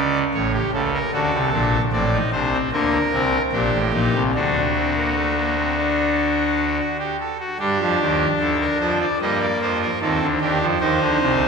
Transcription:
0.00 0.24 C#2 medium
0.00 0.23 C#3 medium
0.00 0.19 D5 medium
0.34 0.59 A1 medium
0.34 0.59 A2 medium
0.34 0.51 C#5 medium
0.54 0.71 G4 medium
0.73 0.98 C#2 medium
0.73 0.98 C#3 medium
0.73 0.91 A4 medium
0.93 1.11 A#4 medium
1.13 1.31 D2 medium
1.13 1.31 D3 loud
1.13 1.38 F#4 medium
1.13 1.82 A4 medium
1.32 1.50 C2 medium
1.32 1.50 C3 medium
1.53 1.78 A#1 medium
1.53 1.78 A#2 medium
1.53 1.77 D4 medium
1.92 2.17 A1 medium
1.92 2.18 A2 medium
1.92 2.10 C4 medium
1.92 2.17 D5 medium
2.12 2.30 D#4 medium
2.32 2.57 C2 medium
2.32 2.57 C3 medium
2.32 2.50 D4 medium
2.32 2.57 C5 medium
2.52 2.70 C4 medium
2.72 2.97 D2 medium
2.72 2.97 D3 medium
2.72 2.97 A#3 medium
2.72 3.42 A#4 medium
3.13 3.38 C2 medium
3.13 3.38 C3 medium
3.13 3.38 C4 medium
3.52 3.70 A#1 medium
3.52 3.70 A#2 medium
3.52 3.78 D4 medium
3.52 4.23 G4 medium
3.73 3.91 A1 medium
3.73 3.91 A2 medium
3.93 4.11 A#1 medium
3.93 4.11 A#2 medium
3.93 4.19 D#4 medium
4.14 4.32 C2 medium
4.14 4.31 C3 medium
4.35 6.80 D2 medium
4.35 6.80 D3 medium
4.35 4.60 D4 medium
4.35 6.77 F#4 medium
4.75 4.93 C4 medium
4.96 5.13 A#3 medium
5.15 5.33 A3 medium
5.36 5.54 A#3 medium
5.56 5.74 C4 medium
5.77 6.65 D4 medium
6.79 6.97 F#4 medium
6.99 7.17 G4 medium
7.20 7.37 A4 medium
7.40 7.57 F#4 medium
7.59 7.77 G2 loud
7.59 7.77 G3 medium
7.59 8.98 D4 medium
7.59 8.29 G4 medium
7.80 7.98 F2 medium
7.80 7.98 F3 medium
8.00 8.25 D#2 medium
8.00 8.25 D#3 medium
8.40 8.65 D2 medium
8.40 8.65 D3 medium
8.40 8.58 A4 medium
8.60 8.78 A#4 medium
8.80 9.05 F2 medium
8.80 9.05 F3 medium
8.80 8.98 C5 medium
9.01 9.18 D5 medium
9.21 9.46 G2 loud
9.21 9.46 G3 loud
9.21 9.90 A#3 medium
9.21 9.38 D#5 medium
9.41 9.58 D5 medium
9.61 9.86 F2 medium
9.61 9.86 F3 medium
9.61 9.78 C5 medium
9.82 9.99 A#4 medium
10.01 10.19 D#2 medium
10.01 10.19 D#3 medium
10.01 10.26 C4 medium
10.01 10.26 A4 medium
10.21 10.38 D2 medium
10.21 10.39 D3 medium
10.41 10.58 D#2 medium
10.41 10.58 D#3 medium
10.41 10.66 D4 medium
10.41 10.66 G4 medium
10.60 10.78 F2 medium
10.60 10.78 F3 medium
10.80 10.98 D#2 loud
10.80 10.98 D#3 loud
10.80 11.47 D#4 medium
10.80 11.47 C5 medium
11.00 11.18 D2 medium
11.00 11.18 D3 medium
11.20 11.45 C2 medium
11.20 11.45 C3 medium

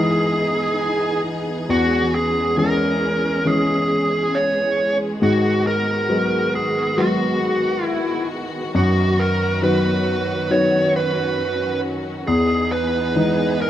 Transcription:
0.00 1.65 E2 medium
0.00 1.70 E3 soft
0.00 5.17 E3 medium
0.00 1.70 G#3 soft
0.00 1.65 B3 medium
0.00 1.66 D#4 soft
0.00 1.71 D#4 soft
0.00 1.20 G#4 medium
0.00 5.18 G#4 medium
1.68 5.18 E2 medium
1.68 8.70 G#3 medium
1.68 5.18 C#4 medium
1.68 2.15 F#4 medium
2.15 2.55 G#4 medium
2.57 3.42 E3 soft
2.57 3.43 G#3 soft
2.57 3.43 C#4 soft
2.57 3.49 A#4 medium
3.45 4.31 E3 soft
3.45 4.31 G#3 soft
3.45 4.31 C#4 soft
3.45 4.37 G#4 medium
4.35 4.96 C#5 medium
5.22 8.71 G#2 medium
5.22 12.24 D#3 medium
5.22 8.71 B3 medium
5.22 12.24 F#4 medium
5.22 5.67 F#4 medium
5.67 6.55 A#4 medium
6.09 6.95 F#3 soft
6.09 6.95 G#3 soft
6.09 6.95 B3 soft
6.55 7.00 G#4 medium
6.98 7.83 F#3 soft
6.98 7.84 G#3 soft
6.98 7.84 B3 soft
6.98 7.85 F#4 medium
7.85 8.26 E4 medium
8.74 12.24 F#2 medium
8.74 12.23 F#2 medium
8.74 12.24 F#3 medium
8.74 10.49 B3 medium
8.74 9.21 F#4 medium
9.20 9.60 A#4 medium
9.62 10.48 D#3 soft
9.62 10.49 F#3 soft
9.62 10.49 B3 soft
9.62 10.54 B4 medium
10.50 11.36 D#3 soft
10.50 11.37 F#3 soft
10.50 11.37 B3 soft
10.50 12.25 C#4 medium
10.50 10.92 C#5 medium
10.96 11.80 B4 medium
12.26 13.69 E2 medium
12.26 13.69 E3 medium
12.26 13.69 B3 medium
12.26 13.69 D#4 medium
12.26 13.69 G#4 medium
12.26 12.72 G#4 medium
12.72 13.61 B4 medium
13.15 13.69 E3 soft
13.15 13.69 G#3 soft
13.15 13.69 D#4 soft
13.62 13.69 A#4 medium

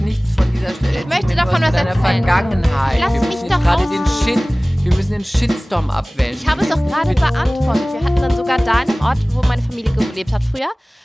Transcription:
0.09 0.22 G#1 medium
0.09 closed hi-hat medium
0.24 0.35 A1 medium
0.24 closed hi-hat soft
0.38 0.61 A#1 loud
0.38 kick loud
0.38 snare medium
0.54 snare medium
0.68 snare medium
0.81 0.92 C2 loud
0.81 snare medium
0.95 high tom medium
1.10 high tom medium
1.23 1.46 A#1 medium
1.23 high tom medium
1.38 mid tom medium
1.51 1.64 A#2 loud
1.51 mid tom medium
1.66 1.77 A#1 medium
1.66 mid tom medium
1.79 mid tom medium
1.95 2.05 A#1 medium
1.95 mid tom medium
2.07 2.20 A#2 loud
2.07 2.60 A#3 medium
2.07 mid tom loud
2.23 2.34 A#1 medium
2.23 floor tom medium
2.36 floor tom loud
2.51 2.62 F#1 medium
2.51 floor tom medium
2.63 2.87 G1 loud
2.63 2.76 B3 medium
2.63 kick loud
2.63 crash medium
2.63 shaker medium
2.78 closed hi-hat soft
2.78 shaker medium
2.91 3.49 A#3 loud
2.91 kick medium
2.91 closed hi-hat medium
3.08 3.19 B1 medium
3.08 snare soft
3.08 closed hi-hat medium
3.08 shaker medium
3.22 snare loud
3.22 shaker medium
3.36 closed hi-hat soft
3.36 shaker medium
3.47 3.72 A#1 medium
3.47 3.76 D4 medium
3.47 snare soft
3.47 closed hi-hat medium
3.64 kick medium
3.64 closed hi-hat soft
3.64 shaker medium
3.77 4.58 D4 loud
3.77 kick medium
3.77 closed hi-hat medium
3.77 shaker medium
3.92 snare soft
3.92 closed hi-hat soft
3.92 shaker medium
4.06 kick medium
4.06 open hi-hat medium
4.06 shaker medium
4.21 kick medium
4.21 snare soft
4.21 closed hi-hat medium
4.21 shaker medium
4.34 snare loud
4.34 shaker medium
4.49 4.60 B1 medium
4.49 snare soft
4.49 shaker medium
4.62 4.77 F1 loud
4.62 closed hi-hat medium
4.62 shaker medium
4.77 4.91 F#1 medium
4.77 closed hi-hat medium
4.77 shaker medium
4.91 5.14 G1 loud
4.91 kick loud
4.91 closed hi-hat loud
4.91 shaker medium
5.05 closed hi-hat soft
5.05 shaker medium
5.19 closed hi-hat medium
5.34 5.45 A#1 loud
5.34 kick loud
5.34 snare soft
5.34 closed hi-hat soft
5.34 shaker medium
5.48 snare loud
5.48 shaker medium
5.63 closed hi-hat soft
5.63 shaker medium
5.76 5.98 G1 medium
5.76 closed hi-hat medium
5.91 closed hi-hat soft
5.91 shaker medium
6.04 closed hi-hat medium
6.04 shaker medium
6.18 kick loud
6.18 snare soft
6.18 closed hi-hat soft
6.18 shaker medium
6.32 snare soft
6.32 open hi-hat medium
6.32 shaker medium
6.47 kick medium
6.47 snare soft
6.47 closed hi-hat medium
6.47 shaker soft
6.60 7.18 D4 medium
6.60 muted fingered electric bass stroke soft
6.60 snare loud
6.60 shaker medium
6.75 6.86 D2 medium
6.75 shaker medium
6.88 snare soft
6.88 closed hi-hat medium
6.88 shaker medium
7.03 7.14 A1 medium
7.03 closed hi-hat medium
7.03 shaker medium
7.16 7.40 A#1 loud
7.16 7.47 A#3 loud
7.16 kick loud
7.16 closed hi-hat loud
7.16 shaker medium
7.31 closed hi-hat soft
7.31 shaker medium
7.45 7.75 C4 loud
7.45 kick medium
7.45 closed hi-hat medium
7.60 7.71 D2 medium
7.60 snare soft
7.60 closed hi-hat soft
7.60 shaker medium
7.73 8.03 D4 medium
7.73 snare loud
7.73 shaker medium
7.89 closed hi-hat soft
7.89 shaker medium
8.01 8.24 C2 medium
8.01 8.86 F4 loud
8.01 snare soft
8.01 closed hi-hat medium
8.16 kick medium
8.16 closed hi-hat soft
8.16 shaker medium
8.30 kick loud
8.30 closed hi-hat medium
8.30 shaker medium
8.45 snare soft
8.45 closed hi-hat soft
8.45 shaker soft
8.58 kick medium
8.58 open hi-hat medium
8.58 shaker medium
8.73 kick medium
8.73 snare soft
8.73 closed hi-hat medium
8.73 shaker medium
8.86 snare loud
8.86 shaker medium
9.01 9.12 D2 medium
9.01 snare soft
9.01 closed hi-hat soft
9.01 shaker medium
9.14 9.27 G#1 medium
9.14 closed hi-hat medium
9.14 shaker medium
9.29 9.40 A1 medium
9.29 closed hi-hat medium
9.29 shaker medium
9.43 9.66 A#1 loud
9.43 kick loud
9.43 closed hi-hat loud
9.43 shaker medium
9.57 closed hi-hat soft
9.57 shaker medium
9.71 closed hi-hat medium
9.71 shaker medium
9.86 9.97 C2 loud
9.86 kick loud
9.86 closed hi-hat soft
9.86 shaker medium
9.99 snare loud
9.99 shaker medium
10.14 closed hi-hat soft
10.14 shaker medium
10.27 10.50 A#1 medium
10.27 closed hi-hat medium
10.27 shaker medium
10.42 closed hi-hat soft
10.42 shaker medium
10.55 closed hi-hat medium

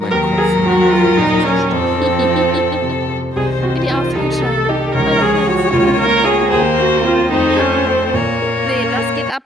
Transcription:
0.00 0.14 F#2 soft
0.00 0.14 F#3 soft
0.00 0.14 D#4 soft
0.00 0.14 A#4 soft
0.11 1.68 D#2 medium
0.11 1.74 F#3 medium
0.11 0.19 A#4 medium
0.11 1.68 A#4 medium
0.37 0.45 G#4 medium
0.37 0.81 A#4 soft
0.64 0.93 F#4 medium
0.64 1.08 F#4 soft
0.91 1.19 F4 medium
0.91 1.35 A#4 soft
1.17 1.61 A#2 soft
1.17 1.46 D#4 medium
1.45 1.73 C#4 medium
1.45 1.72 A#4 soft
1.71 3.32 F2 soft
1.71 3.16 F3 soft
1.71 3.09 C4 medium
1.71 3.13 A4 medium
1.99 2.43 A4 soft
2.27 2.71 F4 soft
2.54 2.98 A4 soft
2.82 3.26 C3 soft
3.09 3.36 A4 soft
3.36 4.13 C2 soft
3.36 4.91 D#3 soft
3.36 3.44 G#4 medium
3.36 4.12 C5 soft
3.63 4.05 C4 soft
3.63 3.71 F#4 soft
3.89 4.13 D#4 soft
3.89 4.17 F4 soft
3.89 4.13 C5 soft
4.15 4.92 C2 soft
4.15 4.44 D#4 medium
4.15 4.91 A4 soft
4.42 4.84 A3 soft
4.42 4.71 A4 medium
4.69 4.92 D#4 soft
4.69 4.94 G4 medium
4.69 4.92 D#5 soft
4.95 5.70 C#2 soft
4.95 5.69 F3 soft
4.95 5.23 A#4 medium
4.95 6.47 C#5 soft
5.21 5.63 G#3 soft
5.21 5.49 G#4 medium
5.47 5.70 F4 soft
5.47 5.75 F#4 medium
5.47 5.70 C#5 soft
5.73 6.49 C#2 medium
5.73 6.47 A#3 medium
5.73 5.99 F4 medium
5.99 6.41 A#3 soft
5.99 6.26 A#4 medium
6.25 6.49 F4 soft
6.25 6.51 G#4 medium
6.25 6.49 C#5 soft
6.50 7.29 D#2 medium
6.50 7.28 A#3 medium
6.50 6.59 G#4 medium
6.50 7.28 C5 medium
6.78 7.21 A#3 soft
6.78 7.04 F#4 medium
7.04 7.29 C4 soft
7.04 7.31 F4 medium
7.04 7.29 C5 soft
7.31 8.12 F2 medium
7.31 8.16 A3 medium
7.31 7.60 D#4 medium
7.31 8.15 C5 soft
7.59 8.03 A3 soft
7.59 7.88 C#4 medium
7.86 8.16 C4 soft
7.86 8.12 C4 soft
7.86 8.12 C5 soft
8.14 9.30 A#2 soft
8.14 9.30 A#3 soft
8.14 9.30 C#5 soft
8.42 8.87 A#4 soft
8.70 9.15 C#4 soft
8.98 9.30 A#4 soft
9.27 9.30 F3 soft

